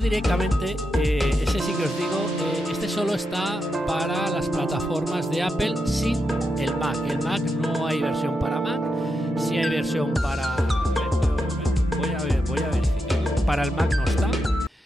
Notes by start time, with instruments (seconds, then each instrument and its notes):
Already playing: log drum bass G1, string machine C#3 A#3 G4 A4
0.13 shaker
0.24 log drum bass A1, snare, high agogo, shaker
0.40 cross-stick, shaker
0.51 log drum bass G1, kick, high agogo, shaker
0.66 shaker
0.78 high agogo, shaker
0.94 log drum bass A1, cross-stick, shaker
1.05 kick, shaker
1.21 log drum bass G1, snare, high agogo, shaker
1.32 log drum bass G1, open hi-hat, shaker
1.47 log drum bass A1, snare, high agogo, shaker
1.58 string machine D3 F3 E4 C5, tine electric piano F3 D4 E4 C5, downlifter, shaker
1.74 high agogo, shaker
1.86 shaker
2.00 tine electric piano F3 D4 E4 C5, high agogo, shaker
2.12 low woodblock, shaker
2.28 shaker
2.38 tine electric piano F3 D4 E4 A4, high agogo, shaker
2.55 shaker
2.65 high agogo, shaker
2.81 shaker
2.92 high agogo, shaker
3.08 shaker
3.19 shaker
3.35 high agogo, shaker
3.46 shaker
3.62 high agogo, shaker
3.73 tine electric piano F3 D4 E4 C5, shaker
3.88 high agogo, shaker
4.00 shaker
4.15 tine electric piano F3 D4 E4 C5, high agogo, shaker
4.26 low woodblock, shaker
4.42 shaker
4.53 tine electric piano E3 D4 E4 G4, high agogo, shaker
4.60 tine electric piano F3
4.69 shaker
4.80 high agogo, shaker
4.95 shaker
5.07 tine electric piano F3 D4 E4 A4, high agogo, shaker
5.22 shaker
5.33 shaker
5.49 high agogo, shaker
5.60 tine electric piano E3 A#3 D4 A4, string machine A#3 A5, shaker
5.76 high agogo, shaker
5.87 fingered electric bass C2, shaker
6.03 high agogo, shaker
6.14 shaker
6.29 tine electric piano E3 A#3 D4 A4, cross-stick, high agogo, shaker
6.41 low woodblock, shaker
6.56 shaker
6.67 tine electric piano E3 A#3 D4 A#4, cross-stick, high agogo, shaker
6.83 shaker
6.94 high agogo, shaker
7.09 cross-stick, shaker
7.21 high agogo, shaker
7.37 shaker
7.48 shaker
7.64 cross-stick, high agogo, shaker
7.75 string machine A4, cross-stick, shaker
7.90 high agogo, shaker
8.01 tine electric piano E3 A#3 D4 A4
8.44 tine electric piano E3 A#3 D4 A4
8.82 tine electric piano E3 A#3 D4 D#4
8.90 tine electric piano E4
9.35 tine electric piano D#3 A#3 D4 A4
9.42 tine electric piano E3
9.63 synth pluck G6
9.78 tine electric piano C5
9.89 tine electric piano D5
10.05 tine electric piano A#4
10.16 log drum bass D2, string machine D3 F3 E4 C5, synth pluck F6, kick, crash, shaker
10.32 shaker
10.43 synth pluck F6, shaker
10.58 log drum bass D2, cross-stick, shaker
10.69 synth pluck D6, kick, shaker
10.85 log drum bass C2, shaker
10.96 synth pluck C6, cross-stick, shaker
11.12 log drum bass D2, shaker
11.23 log drum bass D2, kick, shaker
11.38 cross-stick, shaker
11.50 shaker
11.65 log drum bass C2, shaker
11.76 kick, shaker
11.92 cross-stick, shaker
12.03 log drum bass D2, cross-stick, shaker
12.19 shaker
12.30 log drum bass D2, string machine D5, kick, shaker
12.46 shaker
12.57 cross-stick, shaker
12.72 log drum bass C2, shaker
12.84 kick, shaker
12.99 shaker
13.10 log drum bass D2, snare, shaker
13.26 cross-stick, shaker
13.37 log drum bass C2, kick, shaker
13.52 shaker
13.64 shaker
13.80 log drum bass D2, cross-stick, shaker
13.91 synth pluck G6, kick, shaker
14.06 log drum bass C2, snare, shaker
14.18 log drum bass C2, string machine A#3 A4, shaker
14.33 snare, shaker
14.44 log drum bass C2, synth pluck E6, kick, shaker
14.60 shaker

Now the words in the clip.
directamente, eh, ese sí que os digo, eh, este solo está para las plataformas de Apple sin el Mac. El Mac no hay versión para Mac, sí hay versión para, a ver, creo, a ver, voy a, voy a verificarlo. Para el Mac no está,